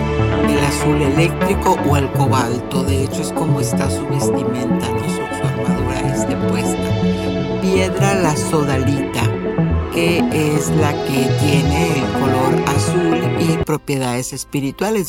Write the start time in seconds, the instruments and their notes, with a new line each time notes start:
Already playing: synth drone D2, string machine D3 D4 E4 A4
0.19 synth arpeggio sound A2
0.31 synth arpeggio sound F#2
0.44 synth arpeggio sound A3
0.56 synth arpeggio sound F#2
0.80 synth arpeggio sound D3
0.92 synth arpeggio sound D2
1.04 synth arpeggio sound F#2
1.17 synth arpeggio sound D3
1.41 synth arpeggio sound F#3
1.53 synth arpeggio sound D2
1.66 synth arpeggio sound F#3
1.78 synth arpeggio sound G#2
1.90 synth arpeggio sound F#2, string machine F#2 F#3 E4 A4
2.14 synth arpeggio sound C#3
2.27 synth arpeggio sound A2
2.39 synth arpeggio sound C#4
2.51 synth arpeggio sound A2
2.75 synth arpeggio sound F#3
2.88 synth arpeggio sound F#2
3.00 synth arpeggio sound A2
3.12 synth arpeggio sound F#3
3.36 synth arpeggio sound C#4
3.48 synth arpeggio sound C#3
3.60 synth arpeggio sound B2
3.73 synth arpeggio sound F#3
3.85 synth arpeggio sound F#2
4.09 synth arpeggio sound C#3
4.21 synth arpeggio sound A2
4.34 synth arpeggio sound C#4
4.46 synth arpeggio sound A2
4.70 synth arpeggio sound F#3
4.83 synth arpeggio sound F#2
4.95 synth arpeggio sound A2
5.07 synth arpeggio sound F#3
5.31 synth arpeggio sound C#4
5.44 synth arpeggio sound C#3
5.56 synth arpeggio sound B2
5.68 synth arpeggio sound F#3
5.80 synth arpeggio sound F#2
6.05 synth arpeggio sound C#3
6.17 synth arpeggio sound A2
6.29 synth arpeggio sound C#4
6.41 synth arpeggio sound A2
6.65 synth arpeggio sound F#3
6.78 synth arpeggio sound F#2
6.90 synth arpeggio sound A2
7.02 synth arpeggio sound F#3
7.26 synth arpeggio sound C#4
7.39 synth arpeggio sound C#3
7.51 synth arpeggio sound B2
7.63 synth arpeggio sound F#3
7.75 synth arpeggio sound F#2
8.00 synth arpeggio sound C#3
8.12 synth arpeggio sound A2
8.24 synth arpeggio sound C#4
8.36 synth arpeggio sound A2
8.61 synth arpeggio sound F#3
8.73 synth arpeggio sound F#2
8.85 synth arpeggio sound A2
8.97 synth arpeggio sound C#4
9.22 synth arpeggio sound A2
9.34 synth arpeggio sound F#3
9.46 synth arpeggio sound A3
9.58 synth arpeggio sound E3
9.70 string machine E2 E3 F#4 G#4, synth arpeggio sound E2
9.95 synth arpeggio sound B2
10.07 synth arpeggio sound G#2
10.19 synth arpeggio sound B3
10.31 synth arpeggio sound G#2
10.56 synth arpeggio sound E3
10.68 synth arpeggio sound E2
10.80 synth arpeggio sound G#2
10.92 synth arpeggio sound E3
11.17 synth arpeggio sound B3
11.29 synth arpeggio sound B2
11.41 synth arpeggio sound G#2
11.53 synth arpeggio sound E3
11.66 synth arpeggio sound E2
11.90 synth arpeggio sound B2
12.02 synth arpeggio sound G#2
12.15 synth arpeggio sound B3
12.27 synth arpeggio sound G#2
12.51 synth arpeggio sound E3
12.63 synth arpeggio sound E2
12.75 synth arpeggio sound G#2
12.88 synth arpeggio sound E3
13.12 synth arpeggio sound B3
13.24 synth arpeggio sound B2
13.36 synth arpeggio sound G#2
13.49 synth arpeggio sound E3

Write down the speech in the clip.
el azul eléctrico o el cobalto. De hecho, es como está su vestimenta, ¿no? Su, armadura esté puesta. Piedra la sodalita, que es la que tiene el color azul y propiedades espirituales.